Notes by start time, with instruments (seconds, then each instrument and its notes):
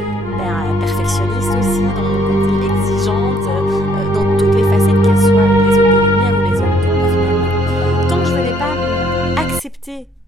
Already playing: double bass section G#1, marimba G#2, cello section G#2, viola section G#4, violin section A#4
0.29 double bass section G1, cello section G2, marimba G2, viola section F4, violin section A#4 A#5 C6 C#6
0.71 marimba G2
1.11 marimba G2
1.50 marimba G2
1.89 marimba G3, viola section G4
2.30 marimba G3
2.69 marimba G2
3.09 marimba G2
3.46 double bass section G1, cello section G2, marimba G2, viola section G4, violin section A#4
3.53 violin section D6
3.88 marimba G2
4.13 violin section C#6
4.28 marimba G2
4.67 marimba G2
5.04 marimba G3, viola section A#4
5.46 marimba G3
5.85 marimba G2
6.25 marimba G2
6.62 double bass section F1, cello section F2, marimba F2, viola section G#4, violin section C5 F6 F#6
7.03 marimba F2
7.42 marimba F2
7.81 marimba F2
8.19 marimba F3, viola section F4, violin section C7
8.61 marimba F3
9.01 marimba F2
9.39 marimba F2